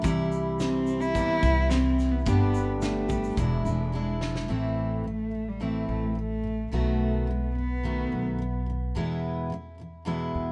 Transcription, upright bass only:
0.04 C2
1.43 C2
2.27 G1
3.37 E1
3.65 E1
4.49 A1
5.89 A1
6.72 B1
8.12 B1
8.96 E2
10.35 E2

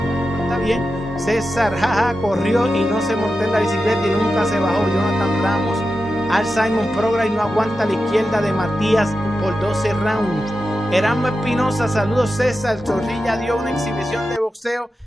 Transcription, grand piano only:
Already playing: C#4 F4 A#4
0.00 C#3
0.39 F4
0.77 C#3
1.16 F4
1.54 C#4
1.95 A#4
2.34 G2
2.74 D#4
3.13 G3
3.56 D#4
3.98 A#3
4.40 A#4
4.81 G2
5.25 D#4
5.66 G3
6.08 D#4
6.51 A#3
6.97 A#4
7.44 G#2
7.90 D#4
8.36 D#3
8.80 D#4
9.24 G#3
9.70 C#5
10.15 G#2
10.60 D#4
11.05 D#3
11.50 D#4
11.96 G#3
12.41 C5
12.87 D2
13.29 F4
13.73 D3
14.15 F4

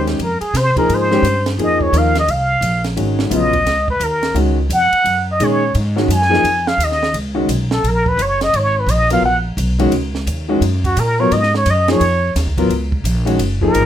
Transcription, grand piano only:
Already playing: D#3 G#3 C#4 G4
0.76 F3 A#3 D#4 G#4
1.11 D#3 G#3 C#4 G4
1.58 F3 A#3 D#4 G#4
1.92 F3 A#3 D#4 A#4
2.96 D#3 G#3 C#4 F#4
3.30 C#3 F#3 B3 F4
4.34 D#3 G#3 C#4 F#4
5.40 D#3 G#3 C#4 G#4
5.96 D#3 G#3 C#4 F#4
6.29 F3 A#3 D#4 G#4
7.34 D#3 G#3 C#4 F#4
9.10 F#3 B3 F4 A#4
9.79 D#3 G#3 C#4 F#4
10.48 D#3 G#3 C#4 F#4
11.20 F#3 B3 F4 A#4
11.88 F3 A#3 D#4 G#4
12.58 F#3 B3 F4 A#4
13.25 D#3 G#3 C#4 F#4
13.61 F3 A#3 D#4 G#4

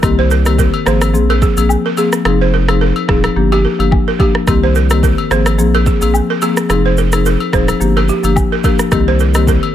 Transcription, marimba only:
0.02 D#3 A#3 C4 G4
0.45 D#3 A#3 C4 G4
0.86 F3 A#3 C4 G#4
1.14 F3 A#3 C4 G#4
1.57 F3 A#3 C4 G#4
1.97 F3 A#3 C4 G#4
2.25 F3 C4 D#4 G#4
2.68 F3 C4 D#4 G#4
3.08 F3 C4 D#4 G#4
3.36 F3 A#3 D4 G4
3.79 F3 A#3 D4 G4
4.19 F3 A#3 D4 G4
4.47 D#3 A#3 C4 G4
4.90 D#3 A#3 C4 G4
5.30 F3 A#3 C4 G#4
5.58 F3 A#3 C4 G#4
6.01 F3 A#3 C4 G#4
6.41 F3 A#3 C4 G#4
6.69 F3 C4 D#4 G#4
7.12 F3 C4 D#4 G#4
7.53 F3 C4 D#4 G#4
7.80 F3 A#3 D4 G4
8.23 F3 A#3 D4 G4
8.64 F3 A#3 D4 G4
8.92 D#3 A#3 C4 G4
9.35 D#3 A#3 C4 G4

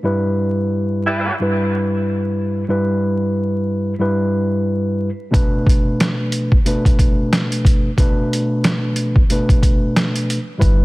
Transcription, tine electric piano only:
0.03 G2 G3 E4 B4
1.40 G2 G3 E4 B4
2.68 G2 G3 E4 B4
3.99 G2 G3 E4 B4
5.31 B2 A3 D4 B4
6.65 B2 A3 D4 B4
7.97 B2 A3 D4 B4
9.30 B2 A3 D4 B4
10.58 G2 G3 E4 B4

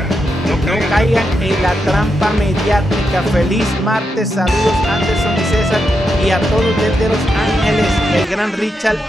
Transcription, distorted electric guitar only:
0.10 G2 D3
0.26 F2 C3 F3
0.45 F2 C3
0.63 F2 C3
0.80 F2 C3 F3
0.98 F2 C3
1.15 F2 C3 F3
1.32 F2 C3
1.50 G2 D3 G3
1.67 G2 D3 G3
1.85 G2 D3
2.02 G2 D3
2.20 G2 D3 G3
2.38 G2 D3
2.54 G2 D3 G3
2.73 G2 D3
2.91 C3 G3 C4
3.08 C3 G3 C4
3.25 C3 G3
3.43 C3 G3
3.60 C3 G3 C4
3.78 C3 G3
3.95 C3 G3 C4
4.14 C3 G3
4.31 C3 G3
4.47 F2 C3
4.51 F3
5.70 F2 C3 F3
5.88 F2 C3 F3
7.10 F2 C3 F3
7.27 G2 D3 G3

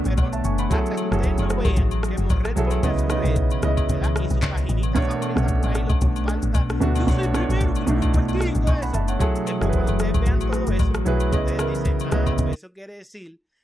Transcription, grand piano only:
Already playing: B2 A3 D4 A4 C#5 E5
0.18 C#5 F#5
0.33 E5 A5
0.45 G#5 C#6
0.59 F#5 B5
0.70 F#3 E4 G#4 A4
1.11 F#3 E4 G#4 A4
2.56 F#3 E4 G#4 A4
2.82 C#3 B3 E4 D#5
3.09 C#3 B3 D#4 D#5
3.17 E4
3.62 C#3 B3 E4 D#5
4.95 B2 A3 D4 C#5
5.36 B2 A3 C#4 C#5
5.44 D4
6.81 B2 A3 D4 F#4
7.07 B2 A3 D4 C#5
7.34 B2 A3 D4 C#5
7.87 B2 A3 D4 D#4
7.95 E4
8.68 G#5 C#6
8.82 F#5 B5
8.94 E5 A5
9.09 C#5 F#5
9.19 F#3 E4 G#4 A4
9.61 F#3 E4 G#4 A4
9.69 B4
11.05 F#3 E4 G#4 B4
11.32 C#3 B3 E4 D#5
11.58 C#3 B3 E4 A#4
12.11 C#3 B3 E4 D#5

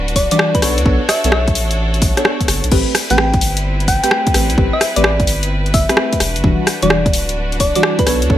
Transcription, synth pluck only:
0.16 D5
0.32 D5
0.40 D5
0.55 B4
0.63 B4
1.09 E5
1.32 E5
3.11 G5
3.88 G5
4.04 G5
4.11 G5
4.73 E5
4.96 D5
5.04 D5
5.74 E5
6.83 D5
7.60 D5
7.76 D5
7.84 D5
7.99 B4
8.07 B4

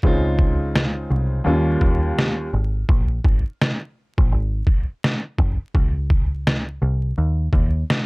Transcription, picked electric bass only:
0.03 C#2
1.10 C2
1.46 D#2
1.81 D#2
2.53 G#1
2.89 A#1
3.25 G#1
4.18 A#1
4.32 G#1
5.39 F#1
5.75 C#2
6.82 C2
7.18 D#2
7.53 D#2

